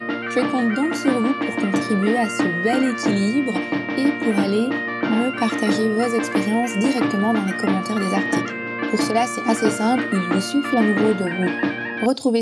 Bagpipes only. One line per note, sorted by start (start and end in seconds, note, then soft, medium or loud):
0.00 12.06 A#2 medium
0.00 12.06 A#3 medium
0.10 0.22 F5 loud
0.22 0.27 G5 medium
0.27 0.39 D5 medium
0.39 0.58 D5 medium
0.39 0.42 F5 medium
0.58 0.70 D#5 medium
0.70 0.75 G5 medium
0.75 0.83 F5 medium
0.83 0.90 D#5 medium
0.90 1.05 F5 medium
1.05 1.42 D5 medium
1.05 1.08 G5 medium
1.42 1.63 A#4 medium
1.63 1.67 F5 medium
1.67 1.74 D#5 medium
1.74 2.03 D5 loud
2.03 2.24 D#5 medium
2.03 2.07 F5 medium
2.24 2.39 F5 medium
2.39 2.69 D#5 medium
2.69 2.82 F5 loud
2.69 2.73 G5 loud
2.82 2.86 G5 medium
2.86 3.06 D5 medium
2.86 2.90 D#5 medium
3.06 4.31 A#4 medium
4.31 4.38 G5 medium
4.38 4.71 F5 medium
4.71 4.88 D#5 medium
4.88 5.01 D5 medium
5.01 5.34 F5 medium
5.01 5.05 G5 medium
5.34 5.50 D5 medium
5.34 5.37 G5 medium
5.50 5.66 D#5 medium
5.50 5.54 F5 medium
5.66 6.00 D#5 medium
5.66 5.70 F5 medium
6.00 6.19 D5 medium
6.00 6.03 F5 medium
6.19 6.31 C5 medium
6.31 6.64 A#4 medium
6.31 6.35 D5 medium
6.64 6.98 A#4 medium
6.64 6.68 C5 medium
6.98 7.35 D5 medium
6.98 7.02 F5 medium
7.35 7.47 F5 medium
7.47 7.63 D#5 medium
7.47 7.50 G5 medium
7.63 7.68 F5 medium
7.68 7.97 D5 medium
7.97 8.01 F5 loud
8.01 8.16 D5 loud
8.16 8.33 D#5 medium
8.32 8.45 D5 loud
8.45 8.49 F5 medium
8.49 8.79 C5 medium
8.79 8.99 C5 medium
8.79 8.83 D5 medium
8.99 9.57 D5 medium
9.57 9.65 G5 medium
9.65 9.95 F5 loud
9.95 10.12 D#5 medium
9.95 9.99 G5 medium
10.12 10.32 D5 medium
10.12 10.15 F5 medium
10.32 10.65 F5 loud
10.65 10.81 D5 loud
10.81 10.97 D#5 loud
10.97 11.27 F5 medium
11.27 11.31 A#5 medium
11.31 11.43 G5 medium
11.43 11.47 A#5 loud
11.47 11.59 G#5 loud
11.59 11.63 A#5 loud
11.63 11.70 G#5 loud
11.70 11.78 G5 medium
11.78 11.85 G#5 loud
11.85 11.90 A#5 medium
11.90 11.97 G#5 medium
11.97 12.06 G5 loud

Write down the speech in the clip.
Je compte donc sur vous pour contribuer à ce bel équilibre et pour aller me partager vos expériences directement dans les commentaires des articles. Pour cela, c'est assez simple, il vous suffit à nouveau de vous retrouver